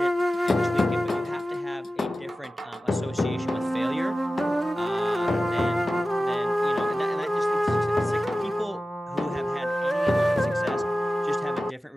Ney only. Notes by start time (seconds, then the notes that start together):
Already playing: F4
3.19 C#4
3.24 C4
4.40 D4
4.62 D#4
4.76 F4
4.87 G4
4.99 G#4
5.16 F4
6.06 G#4
6.11 G4
6.34 G#4
6.94 G4
7.23 G#4 A#4
8.24 B4
8.33 G#4
8.42 G4
8.52 G#4
9.33 G#4
9.61 C5
9.91 D5
10.38 C5
10.44 D5
10.52 C5
10.69 G#4